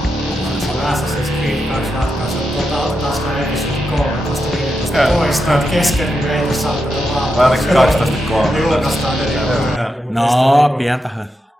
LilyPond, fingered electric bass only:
\new Staff \with { instrumentName = "Fingered electric bass" } { \clef bass \time 7/8 \key d \minor \tempo 4 = 107 d,,8 d,,8 d,,8 d,,8 d,,8 d,,8 g,,8 | d,,8 d,,8 d,,8 d,,8 d,,8 d,,8 g,,8 | d,,8 d,,8 d,,8 d,,8 d,,8 d,,8 g,,8 | d,,8 d,,8 d,,8 d,,8 d,,8 d,,8 g,,8 |
d,,8 d,,8 d,,8 d,,8 d,,8 d,,8 g,,8 | }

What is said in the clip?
kuin kokonainen Sitten paketti. Assassin's Creed 2 ratkaisu, että tota, otetaan sitä episodit 13 ja 14 Joo. pois tuolta kesken, kun me ei tässä saada tätä valmiiksi. Vai se 12 13? Julkaistaan ne niin No, sitä niinku- pientähän.